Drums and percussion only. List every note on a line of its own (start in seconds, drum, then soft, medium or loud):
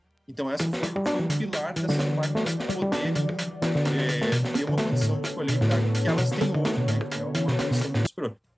0.59 kick loud
0.59 closed hi-hat medium
0.73 snare soft
0.83 kick loud
0.83 closed hi-hat medium
0.96 kick medium
1.06 snare loud
1.06 closed hi-hat medium
1.30 closed hi-hat medium
1.53 kick loud
1.53 closed hi-hat medium
1.76 closed hi-hat medium
1.89 snare soft
1.99 snare loud
1.99 closed hi-hat medium
2.23 closed hi-hat medium
2.36 snare soft
2.46 kick loud
2.46 closed hi-hat loud
2.60 snare soft
2.69 kick medium
2.69 closed hi-hat medium
2.82 kick medium
2.92 snare loud
2.92 closed hi-hat medium
3.15 closed hi-hat medium
3.29 kick medium
3.39 closed hi-hat medium
3.62 snare loud
3.62 closed hi-hat medium
3.76 snare soft
3.85 snare loud
3.85 closed hi-hat medium
3.98 snare soft
4.09 kick loud
4.09 closed hi-hat medium
4.22 snare medium
4.32 kick loud
4.32 closed hi-hat medium
4.45 snare soft
4.54 kick medium
4.54 closed hi-hat medium
4.67 kick medium
4.78 snare loud
4.78 closed hi-hat medium
5.01 closed hi-hat medium
5.24 kick loud
5.24 closed hi-hat medium
5.48 closed hi-hat medium
5.61 snare soft
5.71 snare loud
5.71 closed hi-hat medium
5.95 closed hi-hat medium
6.08 snare soft
6.18 kick loud
6.18 closed hi-hat medium
6.32 snare soft
6.41 kick medium
6.41 closed hi-hat medium
6.55 kick medium
6.65 snare loud
6.65 closed hi-hat medium
6.88 closed hi-hat medium
7.01 kick medium
7.12 closed hi-hat medium
7.35 closed hi-hat medium
7.48 snare soft
7.59 snare loud
7.59 closed hi-hat medium
7.72 snare soft
7.81 kick medium
7.81 closed hi-hat medium
7.94 snare medium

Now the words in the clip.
Então, essa foi, foi o pilar dessas máquinas poderem é, ter uma condição de colheita que elas têm hoje, né? Que é uma condição muito superior.